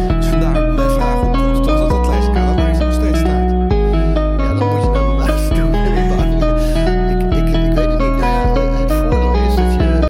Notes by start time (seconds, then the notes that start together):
0.10 E1 E3 E4
0.32 E3 E4
0.55 D#4 D#5
0.78 C#4 C#5
1.00 B3 B4
1.23 E1
1.34 C#4 C#5
1.68 G#1 D#4 D#5
1.79 E1
1.90 B1 B3 B4
2.13 G#3 G#4
2.36 F#3 F#4
2.58 B1 E3 E4
2.81 D#4 D#5
3.14 E3 E4
3.25 F#3 F#4
3.71 G#1 G#3 G#4
3.93 E3 E4
4.16 D#4 D#5
4.39 C#4 C#5
4.50 G#2
4.61 B3 B4
4.84 G#1
4.95 C#4 C#5
5.29 D#4 D#5
5.51 E1 E3 E4
5.74 G#3 G#4
5.96 F#3 F#4
6.19 E1 E3 E4
6.41 D#4 D#5
6.75 E3 E4
6.87 F#3 F#4
7.32 E1 E3 E4
7.54 E3 E4
7.77 D#4 D#5
8.00 C#4 C#5
8.22 B3 B4
8.44 E1
8.56 C#4 C#5
8.90 G#1 D#4 D#5
9.01 E1
9.12 B1 B3 B4
9.35 G#3 G#4
9.57 F#3 F#4
9.80 B1 E3 E4
10.02 D#4 D#5